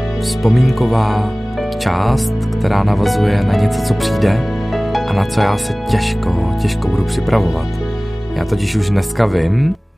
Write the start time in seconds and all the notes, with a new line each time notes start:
Already playing: A1 E3 A3 B3 F#4 G#4 D5 E5
0.16 A3
0.63 A3
1.10 A3 F#5
1.57 A3 D5
2.05 A1 C#3 A3 E4
2.53 A3
3.00 A3
3.06 B4 F#5
3.47 A3
3.54 G#4 E5
3.96 A3
4.00 E4 C#5
4.45 A3
4.72 G#4 E5
4.91 A3 G#5
4.95 B4
5.40 A3 B4 G#5
5.87 A1 E3 A3 F#4
6.36 E4
6.84 G#4
7.32 E4
7.81 G#4
8.30 E4
8.79 G#4
9.30 E4